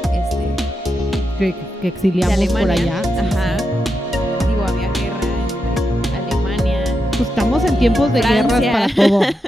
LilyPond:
<<
  \new Staff \with { instrumentName = "Soft synth lead" } { \time 4/4 \key bes \phrygian \tempo 4 = 110 f''4 r2. | des''4. f''8 ees''4. des''8~ | des''8 r2. r8 | des''4 r8 f''16 ges''16 f''4. ees''8 | }
  \new Staff \with { instrumentName = "FM electric piano" } { \time 4/4 \key bes \phrygian r8 <aes des' f' aes'>16 r8. <aes des' f' aes'>16 <aes des' f' aes'>16 r2 | r8 <bes des' f' bes'>16 r8. <bes des' f' bes'>16 r8. <bes des' f' bes'>16 r8. <bes des' f' bes'>16 r16 | r8 <bes des' f' bes'>16 r8. <bes des' f' bes'>16 r8. <bes des' f' bes'>16 r8. <bes des' f' aes'>16 r16 | r8 <bes des' f' des''>16 r8. <bes des' f' bes'>16 r8. <bes des' f' bes'>16 r8. <bes des' f' bes'>16 r16 | }
  \new Staff \with { instrumentName = "Synth arpeggio sound" } { \time 4/4 \key bes \phrygian r1 | des8 r8 des8 f'8 r8 des''8 des8 bes''8 | des8 r8 des8 f'8 r8 des''8 des8 bes''8 | des8 r8 des8 f'8 r8 des''8 des8 bes''8 | }
  \new Staff \with { instrumentName = "Analog synth pad" } { \clef bass \time 4/4 \key bes \phrygian << { r1 | <des f f'>1~ | <des f f'>1~ | <des f f'>1 | } \\ { r1 | bes1~ | bes1 | aes1 | } >> }
  \new Staff \with { instrumentName = "Analog synth bass" } { \clef bass \time 4/4 \key bes \phrygian des,16 r16 des,16 des,16 des,16 r16 des,16 des,16 r2 | bes,,16 r16 bes,,16 bes,,16 bes,,16 r16 bes,,16 bes,,16 r16 bes,,16 r16 bes,16 bes,,16 r16 aes,,16 r16 | bes,,16 r16 bes,,16 bes,,16 bes,,16 r16 bes,,16 bes,,16 r16 bes,,16 r16 bes,16 bes,,16 r16 bes,,16 r16 | bes,,16 r16 bes,,16 bes,,16 bes,,16 r16 bes,,16 bes,,16 r16 bes,,16 r16 bes,16 bes,,16 r16 aes,,16 r16 | }
  \new DrumStaff \with { instrumentName = "Drums" } \drummode { \time 4/4 <hh bd>8 hh8 <hh sn>8 hh8 <bd sn>4 r4 | <cymc hh bd>8 hh8 <hh sn>8 hh8 <hh bd>8 hh8 <hh sn>8 hh8 | <hh bd>8 hh8 <hh sn>8 hh8 hh8 <hh bd>8 <hh sn>8 <hh bd>8 | <hh bd>8 hh8 <hh sn>8 hh8 <hh bd>8 hh8 <hh sn>8 hh8 | }
>>